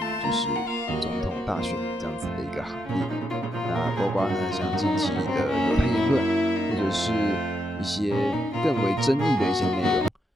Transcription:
Already playing: cello D#2
0.01 viola A3, violin F4 A5
0.21 cello C#2, viola A#3, violin F4 A#5
0.45 viola A#3, violin F4
0.56 violin F#5
0.66 viola A#3, violin F4 F5
0.88 cello D#2, viola A#3, violin F#4 D#5
1.10 viola A#3, violin F#4
1.20 violin C#5
1.30 viola A#3, violin F#4 C5
1.53 cello F2, viola A#3, violin F4 C5
1.77 viola A#3, violin F4
1.99 viola A#3, violin F4
2.22 cello F2, viola A3, violin F4
2.44 viola A3, violin F4
2.67 viola A3, violin F4
2.87 cello A#2, viola A#3, violin C#4 C#5
3.00 cello A#2, viola C#3, violin F4
3.10 cello A#2, viola F3, violin D#4 A#4
3.21 cello A#2, viola C#3, violin F4
3.30 cello A#2, viola A#3, violin F4 C#5
3.42 cello A#2, viola C#3, violin F4
3.53 cello A#2, viola F3, violin F4 A#4
3.64 cello A#2, viola C#3, violin F4
3.74 cello A#2, viola A#3, violin A#4 C#5
3.85 cello A#2, viola C#3, violin F4
3.97 cello A#2, viola F3, violin G#4 A#4
4.06 cello A#2, viola C#3, violin F4
4.17 cello F#2, viola A#3, violin F#4 D#5
4.29 cello F#2, viola D#3, violin F#4
4.40 cello F#2, viola F#3, violin A#4
4.51 cello F#2, viola D#3, violin F4 F#4
4.61 cello F#2, viola A#3, violin F#4 D#5
4.72 cello F#2, viola D#3, violin F#4
4.82 cello F#2, viola F#3, violin D#4 A#4
4.93 cello F#2, viola D#3, violin F#4
5.03 cello F#2, viola A#3, violin C#4 D#5
5.15 cello F#2, viola D#3, violin F#4
5.26 cello F#2, viola F#3, violin C4 A#4
5.37 cello F#2, viola D#3, violin F#4
5.47 cello F#2, viola A#3, violin C#4 E5
5.71 violin D#4
5.92 violin E4
6.12 viola A#3, violin E4 E5
6.56 violin D#4
6.71 violin F#4
6.78 cello F2, viola A3, violin F4 C5
8.10 cello A#2, viola A#3, violin C#4 A#4
8.33 cello A#2, viola A#3, violin D#4 A#4
8.53 cello A#2, viola A#3, violin F4 A#4
8.76 cello A#2, viola A#3, violin F4 A#4
8.97 cello A#2, viola A#3, violin A#4
9.19 cello A#2, viola A#3, violin G#4 A#4
9.39 cello F#2, viola A#3, violin F#4 D#5
9.61 cello F#2, viola A#3, violin D#5
9.73 violin F4
9.82 cello F#2, viola A#3, violin F#4 D#5
10.04 cello F#2, viola A#3, violin D#4

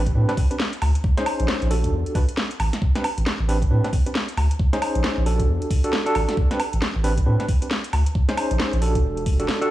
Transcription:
Already playing: sub bass A1
0.06 kick, closed hi-hat
0.15 sub bass A2, tine electric piano C4 D4 G4 B4
0.29 tine electric piano C4 D4 G4 B4, snare, closed hi-hat
0.37 kick, open hi-hat
0.51 tine electric piano C4 D4 G4 B4, closed hi-hat
0.60 snare
0.73 closed hi-hat
0.82 sub bass D2, open hi-hat, high woodblock
0.95 closed hi-hat
1.04 kick
1.17 tine electric piano C#4 D#4 G#4 C5, snare, closed hi-hat
1.26 open hi-hat, high woodblock
1.40 sub bass A#1, closed hi-hat
1.48 snare
1.62 sub bass A#1, closed hi-hat
1.71 tine electric piano D4 F#4 G4 A4, open hi-hat
1.84 kick, closed hi-hat
1.93 sub bass E2
2.06 closed hi-hat
2.15 tine electric piano D4 F#4 G4 B4, kick, open hi-hat
2.29 closed hi-hat
2.37 snare
2.51 closed hi-hat
2.59 sub bass A1, open hi-hat, high woodblock
2.73 snare, closed hi-hat
2.82 kick
2.95 tine electric piano C4 D4 G4 B4, snare, closed hi-hat
3.04 open hi-hat, high woodblock
3.17 sub bass A1, closed hi-hat
3.26 snare
3.40 sub bass A1
3.48 tine electric piano C4 D4 G4 B4, open hi-hat
3.62 kick, closed hi-hat
3.71 sub bass A2, tine electric piano C4 D4 G4 B4
3.84 tine electric piano C4 D4 G4 B4, snare, closed hi-hat
3.93 kick, open hi-hat
4.06 tine electric piano C4 D4 G4 B4, closed hi-hat
4.15 snare
4.29 closed hi-hat
4.37 sub bass D2, open hi-hat, high woodblock
4.51 closed hi-hat
4.59 kick
4.73 tine electric piano C#4 D#4 G#4 C5, snare, closed hi-hat
4.82 open hi-hat, high woodblock
4.95 sub bass A#1, closed hi-hat
5.04 snare
5.17 sub bass A#1
5.26 tine electric piano D4 F#4 G4 A4, open hi-hat
5.40 kick, closed hi-hat
5.48 sub bass E2
5.62 closed hi-hat
5.71 kick, open hi-hat
5.84 tine electric piano D4 F#4 G4 A4, closed hi-hat
5.93 snare
6.06 tine electric piano D4 F#4 G4 A4, closed hi-hat
6.15 sub bass A1, open hi-hat, high woodblock
6.29 snare, closed hi-hat
6.37 kick
6.51 tine electric piano C4 D4 G4 B4, snare, closed hi-hat
6.60 open hi-hat, high woodblock
6.73 sub bass A1, closed hi-hat
6.82 snare
6.95 sub bass A1
7.04 tine electric piano C4 D4 G4 B4, open hi-hat
7.17 kick, closed hi-hat
7.26 sub bass A2, tine electric piano C4 D4 G4 B4
7.40 tine electric piano C4 D4 G4 B4, snare, closed hi-hat
7.48 kick, open hi-hat
7.62 tine electric piano C4 D4 G4 B4, closed hi-hat
7.71 snare
7.84 closed hi-hat
7.93 sub bass D2, open hi-hat, high woodblock
8.06 closed hi-hat
8.15 kick
8.29 tine electric piano C#4 D#4 G#4 C5, snare, closed hi-hat
8.37 open hi-hat, high woodblock
8.51 sub bass A#1, closed hi-hat
8.60 snare
8.73 sub bass A#1, closed hi-hat
8.82 tine electric piano D4 F#4 G4 A4, open hi-hat
8.95 kick, closed hi-hat
9.04 sub bass E1
9.17 closed hi-hat
9.26 kick, open hi-hat
9.40 tine electric piano D4 F#4 G4 A4, closed hi-hat
9.49 snare, open hi-hat
9.62 tine electric piano D4 F#4 G4 A4, closed hi-hat

